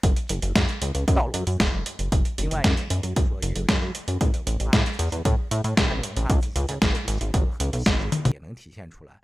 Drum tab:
HH |xxxxxxxxx-xxx-xx|xxxxxxxxx-xxx-xx|xxxxxxxxx-xxx-xx|xxxxxxxxx-xxx-xx|
SD |----o-------o---|----o-------o---|----o-------o---|----o-------o---|
T1 |----------------|----------------|----------------|--------------o-|
T2 |----------------|----------------|----------------|---------------o|
BD |o---o---o---o---|o---o---o---o---|o---o---o---o---|o---o---o---o---|